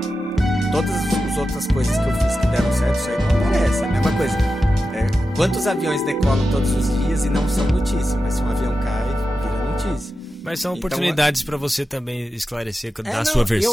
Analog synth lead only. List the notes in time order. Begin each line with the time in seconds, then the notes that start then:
0.40 F#5
0.72 F#5
0.76 G5
1.88 E5
2.61 D5
3.34 D5
3.83 F#5
3.94 G5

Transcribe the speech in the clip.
Todas as outras coisas que eu fiz que deram certo, isso aí não aparece. É a mesma coisa. É, quantos aviões decolam todos os dias e não são notícia? Mas se um avião cai, vira notícia. Mas são então, oportunidades então, para você também esclarecer, dar é, a sua versão.